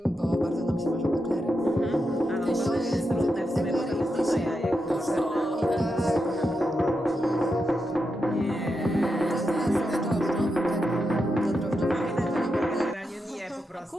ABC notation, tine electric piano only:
X:1
M:4/4
L:1/16
Q:1/4=167
K:Bbm
V:1 name="Tine electric piano"
z3 [DFAc] z6 z [DFAc] z4 | z3 [DFAc] z8 z [DFAc] z2 | z3 [DFAc] z6 z [DFAc] z4 | z3 [GBdf] z8 z2 [GBdf] z |
z3 [GBdf] z6 z [GBdf] z4 | z3 [GBdf] z8 z [A,CE=G] z2 | z3 [A,CE=G] z6 z [A,CEG] z4 | z3 [A,CE=G] z8 z2 [A,CEG] z |
z3 [DFAc] z6 z [DFAc] z4 |]